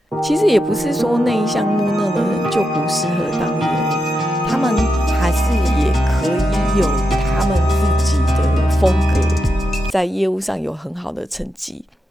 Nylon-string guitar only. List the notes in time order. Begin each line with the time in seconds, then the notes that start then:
0.11 D#3 G4
0.41 D#4
0.69 F3
0.99 A#3
1.28 D#3
1.57 D#4
1.86 F3
2.16 A#3
2.44 D#3 G4
2.73 D#4
3.02 F3
3.32 A#3
3.61 D#3
3.90 D#4
4.19 F3
4.48 A#3
4.77 C3 G4
5.07 D#4
5.36 G3
5.65 C4
5.94 C3
6.23 D#4
6.52 G3
6.81 C4
7.11 C3 G4
7.40 D#4
7.69 G3
7.98 C4
8.27 C3
8.56 D#4
8.86 G3
9.15 C4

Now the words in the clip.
其实也不是说内向木讷的人就不适合当业务，他们还是也可以有他们自己的风格，在业务上有很好的成绩。